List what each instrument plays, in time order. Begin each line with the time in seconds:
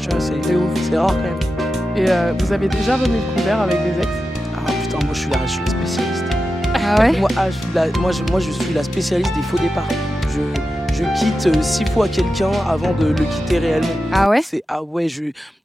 Already playing: grand piano A#3 D4 G4 D5
0.10 picked electric bass D#2, grand piano D#3 A#3 D#4 G4 C5, kick, closed hi-hat
0.43 grand piano A#3 D#4 G4 C5, closed hi-hat
0.76 snare, closed hi-hat
1.08 grand piano A#3 D#4 G4 C5, kick, closed hi-hat
1.41 kick, closed hi-hat
1.57 grand piano A#3 D#4 G4 C5, snare
1.74 picked electric bass A#1, closed hi-hat
2.05 grand piano D#4 D#5, snare, closed hi-hat
2.39 picked electric bass D2, kick, closed hi-hat
2.70 picked electric bass D#2, grand piano G4 G5, kick, crash
3.05 grand piano F3 G3 C4, kick, ride
3.36 grand piano F4 F5, snare, ride
3.68 grand piano D#4 D#5, ride
4.00 grand piano D#4 D#5, kick, ride
4.35 picked electric bass A#1, ride
4.66 grand piano G4 G5, snare, ride
5.01 picked electric bass D#2, kick, ride
5.31 picked electric bass F2, grand piano A4 A5, kick, ride
5.66 grand piano F3 G3 A3, kick, ride
5.97 grand piano G4 G5, snare, ride
6.30 grand piano F4 F5, kick, ride
6.62 grand piano F4 F5, kick, ride
6.81 snare
6.97 picked electric bass C2, kick, ride
7.29 snare, ride
7.62 picked electric bass A#1, ride
7.94 picked electric bass C2, grand piano F3 G3 C4 C5 C6, kick, ride
8.28 kick, ride
8.60 snare, ride
8.93 ride
9.24 grand piano A4 A5, kick, ride
9.42 snare
9.57 picked electric bass G1, grand piano G4 G5, ride
9.89 grand piano D4 D5, snare, ride
10.22 picked electric bass D2, kick, ride
10.54 grand piano F4 F5, kick, ride
10.89 kick, ride
11.04 grand piano G4 G5
11.21 grand piano D3 A3 C4, snare, ride
11.52 grand piano F4 F5, kick, ride
11.86 kick, ride
12.03 snare
12.18 picked electric bass F1, grand piano A#3 A#4, kick, ride
12.52 snare
12.84 picked electric bass A1, grand piano D3 C4 A4, mid tom
13.01 floor tom
13.16 picked electric bass A#1, grand piano D3 A#3 C4 D4 D5, kick, crash
13.50 kick, closed hi-hat
13.66 grand piano F4 F5
13.81 grand piano E4 E5, snare, closed hi-hat
14.14 grand piano D3 A#3 C4, kick, closed hi-hat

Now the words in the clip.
Tu vois, c'est rare quand même. Et euh, vous avez déjà remis le couvert avec des ex? Ah putain, moi, je suis la, je suis la spécialiste. Ah ouais moi, ah, je suis la, moi, je, moi, je suis la spécialiste des faux départs. Je, je quitte euh, six fois quelqu'un avant de le quitter réellement. Ah ouais C'est ah ouais, je